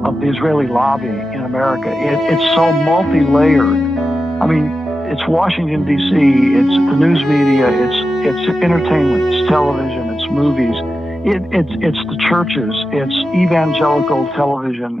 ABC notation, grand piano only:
X:1
M:3/4
L:1/8
Q:1/4=62
K:A
V:1 name="Grand piano"
A,,,2 [Ace]2 [Ace]2 | E,,2 [Gde]2 [Gde]2 | F,,2 [Fca]2 [D,,FBa]2 | E,,2 [Aca]2 [E,,Geb]2 |
A,,,2 [Aec']2 [Aec']2 |]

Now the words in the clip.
of the Israeli lobby in America, it, it's so multi layered. I mean, it's Washington D.C., it's the news media, it's it's entertainment, it's television, it's movies, it, it's it's the churches, it's evangelical television